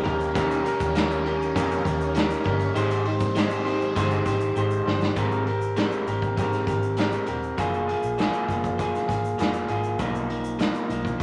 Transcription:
Already playing: string machine D#3 A#3 G4
0.04 fingered electric bass D#2, string machine C#4, clean electric guitar C#4 G4 A#4, kick, closed hi-hat
0.20 shaker
0.34 clean electric guitar D#3 C#4 G4 A#4, kick, closed hi-hat, shaker
0.51 closed hi-hat, shaker
0.64 clean electric guitar C#4 G4 A#4, closed hi-hat, shaker
0.80 fingered electric bass D#2, kick, shaker
0.95 clean electric guitar D#3 C#4 G4 A#4, snare, closed hi-hat, shaker
1.11 shaker
1.25 clean electric guitar C#4 G4 A#4, closed hi-hat
1.42 shaker
1.55 fingered electric bass F2, clean electric guitar D#3 C#4 G4 A#4, kick, closed hi-hat, shaker
1.71 shaker
1.84 fingered electric bass D#2, clean electric guitar C#4 G4 A#4, kick, closed hi-hat, shaker
2.01 shaker
2.15 clean electric guitar D#3 C#4 G4 A#4, snare, closed hi-hat, shaker
2.30 shaker
2.44 fingered electric bass G1, clean electric guitar C#4 G4 A#4, kick, closed hi-hat
2.59 closed hi-hat, shaker
2.74 fingered electric bass G#1, string machine D#3 G#3 C4, clean electric guitar G#3 D#4 G4 C5, closed hi-hat, shaker
2.91 closed hi-hat, shaker
3.05 clean electric guitar D#4 G4 C5, closed hi-hat
3.20 kick, shaker
3.35 clean electric guitar G#3 D#4 G4 C5, snare, closed hi-hat, shaker
3.50 shaker
3.65 clean electric guitar D#4 G4 C5, closed hi-hat
3.81 shaker
3.96 fingered electric bass G1, clean electric guitar G#3 D#4 G4 C5, kick, closed hi-hat, shaker
4.11 shaker
4.26 fingered electric bass G#1, clean electric guitar D#4 G4 C5, kick, closed hi-hat, shaker
4.41 shaker
4.56 fingered electric bass G#1, clean electric guitar G#3 D#4 G4 C5, shaker
4.71 shaker
4.85 fingered electric bass G1, clean electric guitar D#4 G4 C5, snare
5.01 snare, shaker
5.16 fingered electric bass G#1, clean electric guitar G#3 C4 G4 A#4, kick, closed hi-hat, shaker
5.32 shaker
5.46 clean electric guitar C4 G4 A#4, closed hi-hat
5.61 shaker
5.76 clean electric guitar G#3 C4 G4 A#4, snare, closed hi-hat, shaker
5.92 shaker
6.07 fingered electric bass G#1, clean electric guitar C4 G4 A#4, closed hi-hat, shaker
6.22 kick, shaker
6.37 fingered electric bass G#2, clean electric guitar G#3 C4 G4 A#4, kick, closed hi-hat, shaker
6.53 snare, shaker
6.67 fingered electric bass G#1, clean electric guitar C4 G4 A#4, kick, closed hi-hat, shaker
6.83 shaker
6.97 clean electric guitar G#3 C4 G4 A#4, snare, closed hi-hat, shaker
7.12 shaker
7.26 fingered electric bass D#1, clean electric guitar C4 G4 A#4, closed hi-hat, shaker
7.43 shaker
7.58 fingered electric bass F#1, clean electric guitar F#3 A#3 F4 G#4, kick, closed hi-hat, shaker
7.74 shaker
7.87 clean electric guitar A#3 F4 G#4, closed hi-hat
8.03 fingered electric bass A#1, shaker
8.18 clean electric guitar F#3 A#3 F4 G#4, snare, closed hi-hat, shaker
8.33 shaker
8.48 fingered electric bass F#1, clean electric guitar A#3 F4 G#4, kick, closed hi-hat, shaker
8.64 kick, shaker
8.78 clean electric guitar F#3 A#3 F4 G#4, kick, closed hi-hat, shaker
8.95 snare, shaker
9.08 fingered electric bass G#1, clean electric guitar A#3 F4 G#4, kick, closed hi-hat, shaker
9.25 shaker
9.38 fingered electric bass F1, clean electric guitar F#3 A#3 F4 G#4, snare, closed hi-hat, shaker
9.53 shaker
9.68 fingered electric bass G#1, clean electric guitar A#3 F4 G#4, closed hi-hat, shaker
9.84 shaker
9.99 fingered electric bass B1, clean electric guitar B2 F3 A#3 D#4, kick, closed hi-hat, shaker
10.15 shaker
10.29 clean electric guitar F3 A#3 D#4, closed hi-hat
10.44 shaker
10.59 clean electric guitar B2 F3 A#3 D#4, snare, closed hi-hat, shaker
10.75 shaker
10.88 fingered electric bass B1, clean electric guitar F3 A#3 D#4, closed hi-hat, shaker
11.05 kick, shaker
11.18 clean electric guitar B2 F3

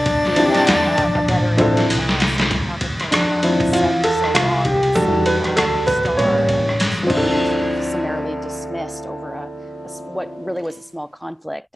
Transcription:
Already playing: tenor saxophone D4
0.06 upright bass D2, kick, ride
0.25 snare
0.35 grand piano F3 C4 D4 E4 G4, ride
0.55 muted upright bass stroke, snare, ride
0.67 upright bass E2, snare, hi-hat pedal, ride
0.98 upright bass F2, kick, ride
1.15 kick
1.28 upright bass A1, kick, ride
1.57 grand piano F3 C4 D4 E4 A4, kick, ride
1.77 snare, ride
1.90 upright bass C2, hi-hat pedal, ride
2.09 snare
2.20 snare, ride
2.38 snare, ride
2.51 upright bass D2, kick, ride
2.81 kick, ride
2.99 muted upright bass stroke, cross-stick, ride
3.11 upright bass F2, grand piano D4, cross-stick, hi-hat pedal, ride
3.43 grand piano F3 C4 E4, ride
3.60 kick, ride
3.73 upright bass E2, grand piano F4, ride
4.04 grand piano A4, ride
4.24 cross-stick
4.34 upright bass C2, grand piano F4, cross-stick, hi-hat pedal, ride
4.65 grand piano G4, kick, ride
4.83 ride
4.95 upright bass E2, grand piano G3 D4 F#4 A4, kick, ride
5.26 grand piano B4, ride
5.44 muted upright bass stroke, cross-stick, ride
5.56 upright bass D2, grand piano A4, cross-stick, hi-hat pedal, ride
5.87 grand piano B4, kick, ride
6.05 kick, ride
6.17 upright bass A1, grand piano G3 A#3 C#4 C#5, ride
6.49 kick, ride
6.69 cross-stick
6.80 upright bass G1, snare, hi-hat pedal, ride
7.03 grand piano F3 C4
7.10 upright bass D2, grand piano D4 E4, kick, crash
7.17 grand piano A4

